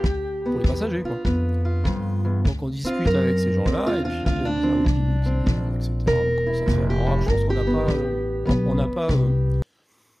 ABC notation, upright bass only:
X:1
M:4/4
L:1/8
Q:"Swing" 1/4=99
K:Gmix
V:1 name="Upright bass" clef=bass
D,,2 E,, z F,,2 G,,2 | D,, z ^F,,2 E,,2 D,,2 | C,,2 _B,,,2 E,,,2 F,,,2 | G,,,2 A,,,2 B,,, z C,,2 |]